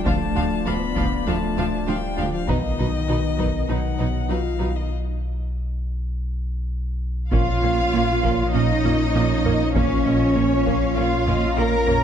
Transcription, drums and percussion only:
0.06 taiko
0.96 taiko
2.48 taiko
3.39 taiko
7.33 taiko
8.24 taiko
8.85 taiko low-mid
9.45 taiko low-mid
9.76 taiko
10.66 taiko
11.27 taiko low-mid
11.88 taiko low-mid

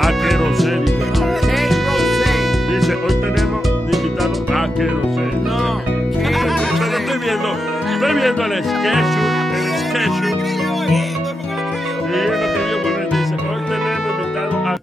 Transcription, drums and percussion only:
0.03 kick, shaker
0.30 kick, shaker
0.59 snare, shaker
0.87 kick, shaker
1.15 kick, shaker
1.43 kick, shaker
1.57 shaker
1.71 snare, shaker
1.99 shaker
2.13 shaker
2.26 kick, shaker
2.54 kick, shaker
2.82 snare, shaker
3.09 kick, shaker
3.37 kick, shaker
3.64 kick, shaker
3.93 snare, shaker
4.20 shaker
4.34 shaker

